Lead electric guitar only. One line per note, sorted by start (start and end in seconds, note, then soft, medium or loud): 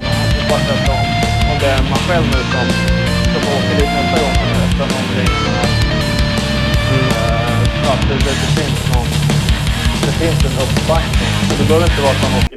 0.00 0.41 D5 loud
0.42 0.49 D5 medium
0.49 0.85 D#5 medium
0.85 1.56 F5 loud
2.33 2.38 A#4 medium
2.52 3.09 C5 medium
3.07 3.42 D5 medium
3.43 3.81 D#5 medium
3.82 4.50 F5 medium
5.27 5.46 A4 medium
5.46 5.64 C5 medium
5.64 5.90 D5 medium
5.91 6.01 D#5 loud
6.01 7.84 D5 loud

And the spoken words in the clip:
Man hoppas att om, om det är man själv nu som som åker dit nästa gång för, för någonting. Jag menar, mm. uh, att det, det, det, finns någon... Det finns en uppbackning. Och det mm. behöver inte vara att man åker